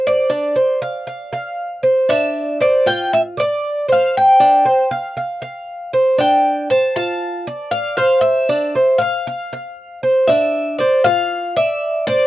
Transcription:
X:1
M:4/4
L:1/8
Q:1/4=117
K:C
V:1 name="Cuban tres"
d6- d z | e2 d g e d2 f | g6- g z | g2 a a3 f f |
e3 f4 z | e2 d f2 e2 d |]
V:2 name="Cuban tres"
c D c f f f2 c | D2 c F2 d2 c- | c D c f f f2 c | D2 c F2 d2 c- |
c D c f f f2 c | D2 c F2 d2 c |]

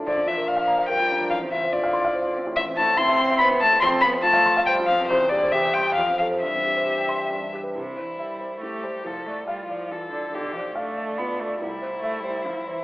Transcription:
X:1
M:3/4
L:1/16
Q:1/4=141
K:F
V:1 name="Violin"
d2 e2 f4 g4 | f2 e2 d6 z2 | [K:C] e2 a2 c'4 b2 a2 | c'2 b2 a4 g2 f2 |
c2 d2 e2 g2 f2 f2 | e8- e2 z2 | E8 G4 | A4 F4 A4 |
G4 D8 | E12 |]
V:2 name="Grand piano"
B,,, D F B d f b f B F D F,, | A,,, C F c F f c' f c F C A,, | [K:C] A,,, C E c E e c' e c E C E,, | F,, C F c F f c' f c F C C, |
E,, C G c G g c' g F,, C A c | G,, C G c G g c' g G,, D G B | C,,2 c2 e2 c2 E2 c2 | C,,2 d2 f2 d2 F2 d2 |
B,,,2 d2 f2 d2 F2 d2 | C,,2 c2 e2 c2 E2 c2 |]
V:3 name="Cello" clef=bass
D,2 E,2 F,4 G,4 | F,2 E,2 D,6 z2 | [K:C] E,2 A,2 C4 B,2 A,2 | C2 B,2 A,4 G,2 F,2 |
C,2 D,2 E,2 G,2 F,2 F,2 | E,8- E,2 z2 | C,2 E,2 G,4 A,2 G,2 | F,2 A,2 G,2 F,2 E,2 D,2 |
D,2 F,2 A,4 B,2 A,2 | G,4 A,2 G,2 F,2 E,2 |]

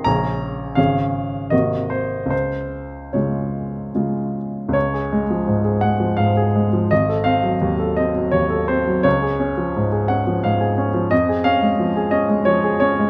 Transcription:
X:1
M:3/4
L:1/16
Q:1/4=84
K:Db
V:1 name="Grand piano"
b4 f4 e2 c2 | c4 d6 z2 | d6 g2 f4 | e2 f4 e2 d2 c2 |
d6 g2 f4 | e2 f4 e2 d2 d2 |]
V:2 name="Grand piano" clef=bass
[B,,,D,DA]4 [A,,,D,DA]4 [A,,,C,B,G]4 | D,,4 [D,A,F]4 [D,A,F]4 | D,, A A, F, A,, A A, F, A,, A A, F, | A,,, =A C G, E,, A C G, E,, A C G, |
D,, A D F, A,, A D F, A,, A D F, | F,, A D A, F, A D A, F, A D A, |]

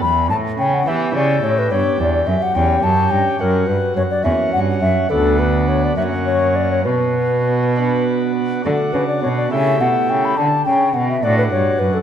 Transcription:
X:1
M:6/8
L:1/16
Q:3/8=70
K:Edor
V:1 name="Flute"
b2 a2 g f e2 d2 c B | [K:Bm] c2 d2 e f g2 a2 g2 | ^A2 B2 c d e2 f2 e2 | A2 B2 c d e2 c2 d c |
B8- B2 z2 | [K:D] A2 B d c d e2 f2 g b | a2 g2 f e d B c2 B A |]
V:2 name="Pipe organ"
z6 [B,EG]6 | [K:Bm] [B,DG]6 [CG]6 | [CF]6 [^A,CF]6 | [B,DF]6 [^A,CF]6 |
z6 [B,DF]6 | [K:D] [A,DF]6 [A,EG]6 | z6 [A,DF]6 |]
V:3 name="Pipe organ" clef=bass
E,,2 A,,2 C,2 E,2 C,2 A,,2 | [K:Bm] G,,2 E,,2 F,,2 E,,2 F,,2 G,,2 | F,,2 G,,2 F,,2 E,,2 G,,2 F,,2 | D,,6 F,,6 |
B,,8- B,,2 z2 | [K:D] D,2 C,2 B,,2 C,2 B,,2 C,2 | D,2 C,2 B,,2 A,,2 G,,2 F,,2 |]
V:4 name="Cello" clef=bass
E,,2 A,,2 C,2 E,2 C,2 A,,2 | [K:Bm] G,,2 E,,2 F,,2 E,,2 F,,2 G,,2 | F,,2 G,,2 F,,2 E,,2 G,,2 F,,2 | D,,6 F,,6 |
B,,8- B,,2 z2 | [K:D] D,2 C,2 B,,2 C,2 B,,2 C,2 | D,2 C,2 B,,2 A,,2 G,,2 F,,2 |]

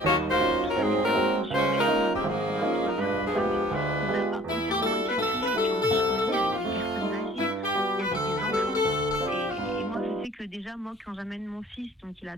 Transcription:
X:1
M:4/4
L:1/16
Q:"Swing" 1/4=164
K:Gphr
V:1 name="Saxophone section"
[B,F_G_d]2 [B,FGc]4 [_G,_DFB]2 [G,CEA]2 [G,CEB]4 z2 | [A,_DFc]2 [A,EFB]4 [E,A,CG]2 [F,B,EA]6 [A,EFB]2 | [A,DF=B]2 [F,=B,DA]2 [F,B,DG]4 [A,DFB]6 z2 | [K:Em] E2 G2 A2 B2 A2 B2 A2 A2- |
A2 A2 G2 =F8 z2 | E2 G4 B2 A2 B2 A2 A2- | A2 A2 G2 =F4- F z4 z |]
V:2 name="Grand piano"
[E,,E,]4 [_G,_DEF]2 z2 [A,,C]4 [A,B,C_G]2 z2 | _D,,4 [B,_DEF]2 z2 A,,,4 [B,DEF]2 z2 | G,,4 [A,=B,FG]2 z2 D,,4 [A,B,FG]2 z2 | [K:Em] E,,4 [G,DEF]2 z2 B,,,4 [G,DEF]2 z2 |
[C,,C,]4 [_B,C_E]2 z2 [=F,,A,]4 [G,A,E=F]2 z2 | G,,4 [G,B,F]2 z2 D,,4 [G,B,F]2 z2 | D,,4 [CD=F]2 z2 [G,,B,]4 [G,B,^DF]2 z2 |]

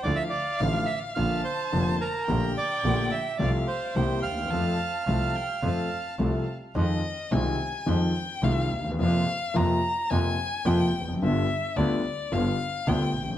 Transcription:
X:1
M:4/4
L:1/16
Q:1/4=108
K:F
V:1 name="Violin"
f8 a8 | g8 f4 g4 | a4 a2 g2 a6 z2 | [K:Fm] e4 a4 g4 f3 z |
f4 b4 a4 g3 z | =e4 =d4 f4 g3 z |]
V:2 name="Bandoneon"
d e d2 f2 e2 f2 c4 B2- | B2 d4 e2 d2 c4 f2- | f12 z4 | [K:Fm] z16 |
z16 | z16 |]
V:3 name="Grand piano" clef=bass
[D,,D,F,A,E]2 z2 [A,,,A,,D,F,A,E]2 z2 [B,,,B,,D,F,B,F]2 z2 [F,,,F,,D,F,B,F]2 z2 | [B,,,B,,D,A,B,G]2 z2 [B,,,B,,D,A,B,G]2 z2 [C,,C,F,A,CA]2 z2 [C,,C,E,B,CG]2 z/2 D,,/2 _E,,/2 =E,,/2 | [F,,F,A,CA]2 z2 [C,,C,F,A,CA]2 z2 [F,,F,A,CA]2 z2 [C,,C,F,A,CA]2 z2 | [K:Fm] [F,,E,F,A,CF]2 z2 [C,,C,E,A,CF]2 z2 [F,,E,F,A,CF]2 z2 [C,,C,E,A,CF]2 z/2 =D,,/2 E,,/2 =E,,/2 |
[F,,C,F,B,F]2 z2 [F,,C,F,B,F]2 z2 [F,,C,F,B,F]2 z2 [F,,C,F,B,F]2 z/2 =E,,/2 F,,/2 _G,,/2 | [G,,,G,,=D,G,=B,F]2 z2 [=D,,D,G,B,F]2 z2 [G,,,G,,D,G,B,F]2 z2 [D,,D,G,B,F]2 z/2 =A,,,/2 _B,,,/2 z/2 |]
V:4 name="Double bass" clef=bass
D,,2 z2 A,,,2 z2 B,,,2 z2 F,,,2 z2 | B,,,2 z2 B,,,2 z2 C,,2 z2 C,,2 _E,,2 | F,,2 z2 C,,2 z2 F,,2 z2 C,,2 z2 | [K:Fm] F,,2 z2 C,,2 z2 F,,2 z2 C,,2 E,,2 |
F,,2 z2 F,,2 z2 F,,2 z2 F,,2 F,,,2 | G,,,2 z2 =D,,2 z2 G,,,2 z2 D,,2 B,,,2 |]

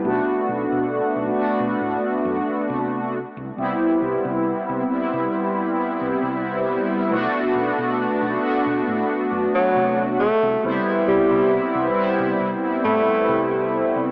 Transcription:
X:1
M:4/4
L:1/16
Q:1/4=68
K:Bphr
V:1 name="Analog polysynth"
[A,B,DF]6 [A,B,DF]8 z2 | [G,B,CE]6 [G,B,CE]8- [G,B,CE]2 | [A,B,DF]6 [A,B,DF]8 z2 | [G,B,CE]6 [G,B,CE]8- [G,B,CE]2 |]
V:2 name="Tenor saxophone" clef=bass
z16 | z16 | z8 z3 F,2 z A,2 | z2 G,2 z6 A,3 z3 |]
V:3 name="Fretless electric bass" clef=bass
B,,, z B,,, B,, z B,,, z B,, A,, z F,, z C,2 z C,, | C,, z C,, C, z C,, z C, z3 C,, C,,2 z2 | B,,, z B,,, B,, z B,,, z B,, A,, z F,, z C,2 z C,, | C,, z C,, C, z C,, z C, C,, z A,, z C,2 z C,, |]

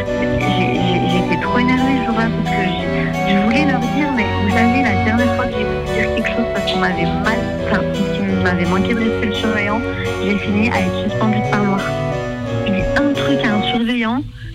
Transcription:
X:1
M:4/4
L:1/16
Q:1/4=87
K:Bm
V:1 name="Recorder"
d2 f2 g3 a b2 g4 f2 | e2 f2 g3 a ^a2 f4 c2 | B2 d2 e3 f g2 d2 c2 B2 | ^A12- A2 c2 |
d f3 e2 d2 c4 c2 f2 |]
V:2 name="Violin section"
B2 B2 B2 B2 B2 B2 B2 B2 | c2 c2 c2 c2 c2 c2 c2 c2 | B2 B2 B2 B2 B2 B2 B2 B2 | F2 F2 F2 F2 F2 F2 F2 F2 |
B4 F4 F8 |]
V:3 name="Violin section"
D2 D2 D2 D2 E2 E2 E2 E2 | C2 C2 C2 C2 F2 F2 F2 F2 | F2 F2 F2 F2 E2 E2 E2 E2 | C2 C2 C2 C2 C2 C2 C2 C2 |
B,8 C4 ^A,4 |]
V:4 name="Harpsichord"
z2 [DB]4 [DB]2 z2 [EB]4 [EB]2 | z2 [Cc]4 [Cc]2 z2 [^A,Fc]4 [A,Fc]2 | z2 [B,FB]4 [B,FB]2 z2 [B,EB]4 [B,EB]2 | z2 [^A,CF]4 [A,CF]2 z2 [A,CF]4 [A,CF]2 |
z4 [B,DF]4 z4 [CF]4 |]
V:5 name="Harpsichord" clef=bass
B,,4 B,,4 E,,4 E,,4 | E,,4 E,,4 F,,4 F,,4 | D,,4 D,,4 E,,4 E,,4 | F,,4 F,,4 F,,4 F,,4 |
B,,2 C,2 D,2 B,,2 ^A,,2 B,,2 C,2 A,,2 |]
V:6 name="Viola section" clef=bass
F,2 F,2 F,2 F,2 G,2 G,2 G,2 G,2 | G,2 G,2 G,2 G,2 ^A,2 A,2 A,2 A,2 | F,2 F,2 F,2 F,2 G,2 G,2 G,2 G,2 | F,2 F,2 F,2 F,2 F,2 F,2 F,2 F,2 |
F,4 B,4 ^A,4 F,4 |]
V:7 name="Cello section" clef=bass
B,,4 B,,4 E,,4 E,,4 | E,,4 E,,4 F,,4 F,,4 | D,,4 D,,4 E,,4 E,,4 | F,,4 F,,4 F,,4 F,,4 |
B,,2 C,2 D,2 B,,2 ^A,,2 B,,2 C,2 A,,2 |]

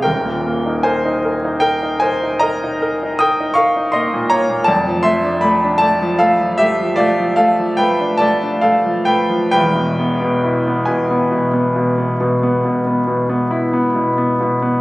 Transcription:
X:1
M:12/8
L:1/16
Q:3/8=50
K:Ebmix
V:1 name="Grand piano"
[Bg]4 [ca]4 [Bg]2 [ca]2 [eb]4 [ge']2 [fd']2 [ec']2 [db]2 | [K:Ephr] [da]2 [ec']2 [db]2 [da]2 [Af]2 [Ge]2 [Fd]2 [Af]2 [Bg]2 [da]2 [Af]2 [Bg]2 | [Bg]6 [B^g]16 z2 |]
V:2 name="Grand piano"
[E,,,E,,] B,, B, E B E B E2 E B E B E B E B E B E B, B,, B, B,, | [K:Ephr] [F,,,F,,] F, A, D A, D A, F, A, F, A, F, A, F, A, F, A, D A, D A, F, A, F, | [E,,,E,,] B,, B, B,, E B, B,, B, B,, B, B,, B, B,, B, B,, B, B,, B, E B, B,, B, B,, B, |]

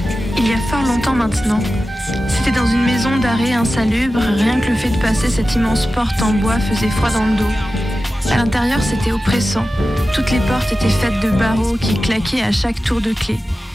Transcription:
X:1
M:4/4
L:1/16
Q:1/4=117
K:Gm
V:1 name="Violin"
z16 | z2 c'4 b2 c'2 a2 g3 z | z16 | z4 b c'3 b4 a b3 |
z16 | z16 |]
V:2 name="Bandoneon"
a2 b6 d2 ^f4 g2- | g8- g2 z6 | ^f2 a4 a2 d2 f4- f g- | g12- g2 z2 |
g2 a6 c2 d4 e2- | e8- e2 z6 |]
V:3 name="Grand piano" clef=bass
[G,,,G,,G,A,B,D]6 [D,,D,G,B,DA]6 [G,,,G,,G,B,DA]2 z2 | [C,,C,E,CDG]6 [G,,,G,,E,CDG]6 [C,,C,E,CDG]2 z/2 =B,,,/2 C,,/2 ^C,,/2 | [D,,D,^F,CDA]6 [A,,,A,,F,CDA]6 [D,,D,F,CDA]2 z2 | [G,,,G,,G,B,DA]6 [D,,D,G,A,B,D]6 [G,,,G,,G,B,DA]2 z2 |
[G,,,G,,G,B,DA]2 z2 [D,,D,G,B,DA]2 z2 [G,,,G,,G,B,DA]2 z2 [D,,D,G,B,DA]2 z/2 A,,,/2 B,,,/2 =B,,,/2 | [C,,C,E,G,CG]2 z2 [G,,,G,,E,G,CG]2 z2 [C,,C,E,G,CG]2 z2 [G,,,G,,E,G,CG]2 z/2 =E,,/2 F,,/2 z/2 |]
V:4 name="Double bass" clef=bass
G,,,6 D,,6 G,,,2 z2 | C,,6 G,,,6 C,,2 C,,2 | D,,6 A,,,6 D,,2 z2 | G,,,6 D,,2 z8 |
G,,,2 z2 D,,2 z2 G,,,2 z2 D,,2 B,,,2 | C,,2 z2 G,,,2 z2 C,,2 z2 G,,,2 F,,,2 |]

